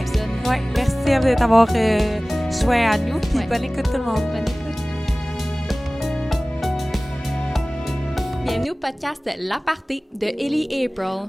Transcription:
Already playing: string section C#3 B3 F#4, upright piano F#3 B3 C#4 B4
0.14 fingered electric bass B1, kick, hi-hat pedal, open hi-hat
0.45 fingered electric bass B1, hi-hat pedal, open hi-hat
0.75 fingered electric bass B1, upright piano C#4 C#5, kick, snare, tambourine
1.05 fingered electric bass B1, upright piano D#4 D#5, mid tom
1.22 floor tom
1.29 upright piano F#5
1.36 fingered electric bass E2, string section F#3 B3 F#4, upright piano E4 E5, kick, closed hi-hat
1.67 fingered electric bass E2, upright piano E3 F#3 B3 F#4 F#5, closed hi-hat, floor tom
1.99 fingered electric bass E2, kick, snare, closed hi-hat
2.30 fingered electric bass E2, upright piano D#4 D#5, closed hi-hat
2.61 fingered electric bass E2, upright piano C#4 C#5, kick, closed hi-hat
2.92 fingered electric bass E2, closed hi-hat
3.23 fingered electric bass D#2, upright piano F#3 B3 E4, kick, snare, closed hi-hat
3.39 floor tom
3.53 fingered electric bass C#2, closed hi-hat
3.84 fingered electric bass D#2, string section B2 G#3 G#4, upright piano B3 B4, kick, closed hi-hat
4.14 fingered electric bass D#2, upright piano G#3 A#3 B3 D#4 D#5, closed hi-hat, floor tom
4.47 fingered electric bass D#2, kick, snare, closed hi-hat
4.77 fingered electric bass D#2, closed hi-hat
5.08 fingered electric bass D#2, kick, closed hi-hat
5.38 fingered electric bass D#2, closed hi-hat
5.69 upright piano C#4 C#5, kick, snare, closed hi-hat
5.86 floor tom
6.00 fingered electric bass B1, upright piano D#4 D#5, closed hi-hat
6.31 fingered electric bass C#2, string section C#3 B3 E4, upright piano E3 B3 E4 D#5 E5, kick, closed hi-hat
6.62 fingered electric bass C#2, upright piano F#4 F#5, closed hi-hat, floor tom
6.79 closed hi-hat
6.94 fingered electric bass C#2, kick, snare, closed hi-hat, tambourine
7.25 fingered electric bass C#2, closed hi-hat
7.55 fingered electric bass C#2, upright piano E4 E5, kick, closed hi-hat
7.87 fingered electric bass C#2, closed hi-hat
8.17 fingered electric bass B1, upright piano F#4 F#5, kick, snare, closed hi-hat, tambourine
8.33 floor tom
8.48 fingered electric bass F#1, string section E3 F#4 A#4, upright piano G#3 A#3 E4 E5, closed hi-hat

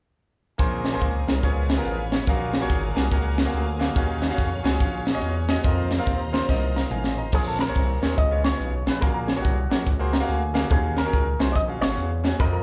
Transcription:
0.58 fm bass A#1, grand piano A#2 A#3 C#4 G#4 C5, tonewheel organ C#3 A#3 C4 G#4, string section G#4 A#4 C5 G#5, kick, closed hi-hat
0.85 snare, closed hi-hat
0.93 grand piano A#3 C#4 G#4 C5
1.01 fm bass C#2, grand piano F5, kick, closed hi-hat
1.27 fm bass C2, grand piano A#4, snare, closed hi-hat
1.42 fm bass C#2, grand piano C#3 B3 F4 G#4 C#5, tonewheel organ F3 B3 C#4, string section B4 F5 G#5, kick, closed hi-hat
1.70 snare, closed hi-hat
1.76 grand piano B3 F4 G#4 A#4
1.85 fm bass A1, grand piano F5, closed hi-hat
2.12 grand piano C#5, snare, closed hi-hat
2.27 fm bass A#1, grand piano A#2 A#3 F#4 G#4 F5, tonewheel organ F#3 A#3 F4 G#4, string section A#4, kick, closed hi-hat
2.54 snare, closed hi-hat
2.60 grand piano A#3 F#4 G#4 C#5
2.69 fm bass G#1, kick, closed hi-hat
2.94 fm bass C2, grand piano A#3 F#4 G#4 G#5, snare, closed hi-hat
3.10 fm bass C#2, grand piano A#3 F#4 G#4 F#5, kick, closed hi-hat
3.38 snare, closed hi-hat
3.45 grand piano A#3 F#4 G#4 F5
3.54 fm bass D2, closed hi-hat
3.79 grand piano A#3 F#4 G#4 F5, snare, closed hi-hat
3.95 fm bass D#2, grand piano D#3 C#4 F#4 G#4 F5, tonewheel organ C#4, string section C#5, kick, closed hi-hat
4.22 snare, closed hi-hat
4.30 grand piano C#4 F#4 G#4 F5
4.38 fm bass F2, kick, closed hi-hat
4.64 fm bass C#2, grand piano C#4 F#4 G#4 G#5, snare, closed hi-hat
4.79 fm bass A#1, grand piano C#4 F#4 G#4 F5, kick, closed hi-hat
5.07 snare, closed hi-hat
5.14 grand piano C#4 F#4 G#4 D#5
5.22 fm bass E2, closed hi-hat
5.49 grand piano C#4 F#4 G#4 D#5, snare, closed hi-hat
5.63 fm bass F2, tonewheel organ D#3 A#3 C4 F4, grand piano C4 F4 A#4 D#5, string section C5 D#5 A#5, kick, closed hi-hat
5.91 snare, closed hi-hat
5.99 grand piano C4 F4 A#4 F5
6.06 fm bass D#2, kick, closed hi-hat
6.33 grand piano C4 F4 A#4 C5, snare, closed hi-hat
6.48 fm bass C2, grand piano C4 F4 A#4 D#5, kick, snare
6.76 grand piano F5 A#5, snare
6.91 fm bass A1, grand piano F5 G#5, mid tom
7.04 snare
7.18 grand piano D#5 A#5
7.32 fm bass A#1, grand piano A#2 C4 G#4 A#4 C#5, clean electric guitar G#4, kick, crash
7.48 clean electric guitar A4
7.59 clean electric guitar A#4, snare, closed hi-hat
7.67 grand piano C4 G#4 A#4 C#5
7.75 fm bass C2, kick, closed hi-hat
8.02 fm bass D#2, grand piano C4 G#4 A#4 C#5, snare, closed hi-hat
8.18 fm bass C#2, grand piano C#3, clean electric guitar D#5, kick, closed hi-hat
8.31 grand piano B3 F4 G#4 C#5
8.44 clean electric guitar C#5, snare, closed hi-hat
8.51 grand piano B3 F4 G#4 C#5
8.60 fm bass B1, closed hi-hat
8.86 fm bass A#1, grand piano B3 F4 G#4 B4, snare, closed hi-hat
9.01 fm bass A#1, grand piano A#2 A#3 F#4 G#4 F5, clean electric guitar A#4, kick, closed hi-hat
9.14 clean electric guitar A#4
9.27 clean electric guitar G#4, snare, closed hi-hat
9.35 grand piano A#3 F#4 G#4 C#5
9.42 fm bass C2, clean electric guitar F#4, kick, closed hi-hat
9.70 fm bass A#1, grand piano A#3 F#4 G#4 C#5, snare, closed hi-hat
9.86 fm bass C#2, kick, closed hi-hat
9.99 grand piano A#3 F#4 G#4 C5
10.13 grand piano A#5, snare, closed hi-hat
10.20 grand piano A#3 F#4 G#4 F5
10.29 fm bass D2, grand piano G#5, closed hi-hat
10.54 grand piano A#3 F#4 G#4 F5, snare, closed hi-hat
10.69 fm bass D#2, grand piano D#3 C#4 F#4 G#4 F5, clean electric guitar G#4, kick, closed hi-hat
10.97 clean electric guitar A#4, snare, closed hi-hat
11.05 grand piano C#4 F#4 G#4 A#4
11.13 fm bass C#2, kick, closed hi-hat
11.39 fm bass C2, grand piano C#4 F#4 G#4 C5, snare, closed hi-hat
11.52 fm bass A#1, clean electric guitar D5 D#5, kick, closed hi-hat
11.68 grand piano C#4 F#4 G#4 F5
11.81 fm bass G#1, clean electric guitar C#5, snare, closed hi-hat
11.89 grand piano C#4 F#4 G#4 F5
11.97 fm bass E2, closed hi-hat
12.24 grand piano C#4 F#4 G#4 G#5, snare, closed hi-hat
12.39 fm bass F2, grand piano C4 F4 A#4 D#5, clean electric guitar A#4, kick, closed hi-hat
12.53 clean electric guitar A#4

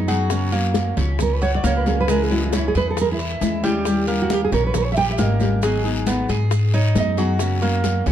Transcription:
Already playing: upright bass F#2
0.08 nylon-string guitar F#3 B3 D#4 G#4, cuban tres F#4, high bongo, short guiro, maracas
0.30 nylon-string guitar C#3 F#3 A#3 C#4 F#4, high bongo, high conga, long guiro, maracas
0.52 nylon-string guitar F#3 A#3 C#4 F#4, cuban tres A#3, high bongo, high conga, maracas
0.74 nylon-string guitar F#3 A#3 C#4 F#4, high bongo, high conga, short guiro, maracas
0.97 upright bass C#2, cuban tres C#4, high bongo, low conga, short guiro, maracas
1.19 nylon-string guitar A#4, muted nylon-string guitar stroke, high bongo, high conga, low conga, long guiro, maracas
1.34 nylon-string guitar B4
1.42 cuban tres F#4, nylon-string guitar C#5, high conga, maracas
1.55 nylon-string guitar D5
1.63 upright bass C#2, nylon-string guitar F#3 A#3 C#4 F#4 C#5, cuban tres A#3, high bongo, low bongo, high conga, short guiro, maracas
1.77 nylon-string guitar B4
1.86 nylon-string guitar F#3 A#3 C#4 F#4 G#4, high bongo, high conga, short guiro, maracas
2.01 nylon-string guitar B4
2.08 nylon-string guitar C#3 E3 G#3 C#4 E4 A#4, cuban tres G#3, high bongo, high conga, long guiro, maracas
2.23 nylon-string guitar G#4
2.30 nylon-string guitar E3 G#3 C#4 E4 F#4, high bongo, high conga, maracas
2.45 nylon-string guitar F4
2.52 nylon-string guitar E3 G#3 C#4 E4, cuban tres C#4, high bongo, high conga, short guiro, maracas
2.57 nylon-string guitar E4
2.68 nylon-string guitar G#4
2.75 upright bass E2, cuban tres G#4, nylon-string guitar B4, high bongo, high conga, short guiro, maracas
2.90 nylon-string guitar A4
2.97 muted nylon-string guitar stroke, high bongo, high conga, long guiro, maracas
3.01 nylon-string guitar A#4
3.12 nylon-string guitar E4
3.19 cuban tres E4, high conga, maracas
3.40 upright bass D#2, nylon-string guitar E3 G#3 C#4 E4, high bongo, low bongo, high conga, short guiro, maracas
3.63 nylon-string guitar E3 G#3 C#4 E4, cuban tres G3, high bongo, high conga, short guiro, maracas
3.85 nylon-string guitar D#3 G3 C#4 G4, high bongo, high conga, long guiro, maracas
4.08 nylon-string guitar G3 C#4 G4, cuban tres A#3, high bongo, high conga, maracas
4.22 nylon-string guitar F#4
4.30 nylon-string guitar D#3 G3 C#4 G4, high bongo, high conga, short guiro, maracas
4.44 nylon-string guitar G#4
4.52 upright bass A#1, cuban tres C#4, nylon-string guitar A#4, high bongo, low conga, short guiro, maracas
4.67 nylon-string guitar B4
4.74 nylon-string guitar A#4, muted nylon-string guitar stroke, high bongo, high conga, low conga, long guiro, maracas
4.84 nylon-string guitar C#5
4.92 nylon-string guitar E5, maracas
4.96 cuban tres G4, nylon-string guitar G5, high conga
5.11 nylon-string guitar E5
5.18 upright bass G#1, nylon-string guitar D#3 G3 C#4 G4 D#5, cuban tres A#3, high bongo, low bongo, high conga, short guiro, maracas
5.40 nylon-string guitar G3 C#4 G4, high bongo, high conga, short guiro, maracas
5.62 nylon-string guitar D#3 F#3 B3 D#4 G#4, cuban tres G#3, high bongo, long guiro, maracas
5.84 nylon-string guitar F#3 B3 D#4 G#4, high bongo, high conga, maracas
6.07 nylon-string guitar F#3 B3 D#4 G#4, cuban tres B3, high bongo, high conga, short guiro, maracas
6.29 upright bass G#2, cuban tres G#4, high bongo, high conga, short guiro, maracas
6.51 muted nylon-string guitar stroke, high bongo, high conga, long guiro, maracas
6.74 cuban tres D#4, nylon-string guitar C#5, high conga, maracas
6.95 upright bass F#2, nylon-string guitar F#3 B3 D#4 G#4 D#5, high bongo, low bongo, high conga, short guiro, maracas
7.17 nylon-string guitar F#3 B3 D#4 G#4, cuban tres F#4, high bongo, short guiro, maracas
7.39 nylon-string guitar C#3 F#3 A#3 C#4 F#4, high bongo, high conga, long guiro, maracas
7.62 nylon-string guitar F#3 A#3 C#4 F#4, cuban tres A#3, high bongo, high conga, maracas
7.83 nylon-string guitar F#3 A#3 C#4 F#4, high bongo, high conga, short guiro, maracas
8.06 upright bass C#2, cuban tres C#4, high bongo, low conga, short guiro, maracas

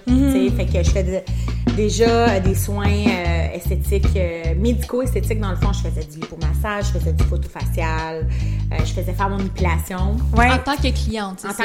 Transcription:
0.08 fingered electric bass C#2, closed hi-hat
0.48 fingered electric bass B1, closed hi-hat
0.67 fingered electric bass D#2, closed hi-hat
0.86 fingered electric bass C#2, kick, cross-stick, closed hi-hat
1.27 fingered electric bass A#1, closed hi-hat
1.48 cross-stick, closed hi-hat
1.67 fingered electric bass G#1, snare
2.06 fingered electric bass F#1, snare
2.27 snare
2.45 fingered electric bass F#1, kick, mid tom
2.85 floor tom
3.06 snare
3.25 fingered electric bass D#2, closed hi-hat
3.64 fingered electric bass C#2, closed hi-hat
3.84 fingered electric bass C#2, closed hi-hat
4.03 fingered electric bass D#2, kick, cross-stick, closed hi-hat
4.44 fingered electric bass C#2, closed hi-hat
4.65 closed hi-hat
4.82 closed hi-hat
5.05 fingered electric bass A#1
5.23 fingered electric bass G#1, closed hi-hat
5.43 closed hi-hat
5.63 fingered electric bass A#1, kick, cross-stick, closed hi-hat
6.02 closed hi-hat
6.22 cross-stick, closed hi-hat
6.42 fingered electric bass C#2, closed hi-hat
6.81 fingered electric bass B1, closed hi-hat
7.01 fingered electric bass D#2, closed hi-hat
7.19 fingered electric bass C#2, kick, cross-stick, closed hi-hat
7.60 fingered electric bass A#1, closed hi-hat
7.81 closed hi-hat
7.98 closed hi-hat
8.21 fingered electric bass B1
8.40 fingered electric bass G#1, closed hi-hat
8.59 closed hi-hat
8.79 fingered electric bass G#1, kick, cross-stick, closed hi-hat
9.18 closed hi-hat
9.39 cross-stick, closed hi-hat
9.58 fingered electric bass D#2, closed hi-hat
9.98 fingered electric bass C#2, closed hi-hat
10.18 fingered electric bass C#2, closed hi-hat
10.36 fingered electric bass D#2, kick, cross-stick, closed hi-hat
10.77 fingered electric bass C#2, closed hi-hat
10.98 closed hi-hat

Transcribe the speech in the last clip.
Tu sais. Fait que je fais de- déjà euh, des soins euh, esthétiques, euh, médico-esthétiques. Dans le fond, je faisais du lipomassage, je faisais du photofacial, euh, je faisais faire mon épilation Ouais. En tant que cliente, c'est en ça?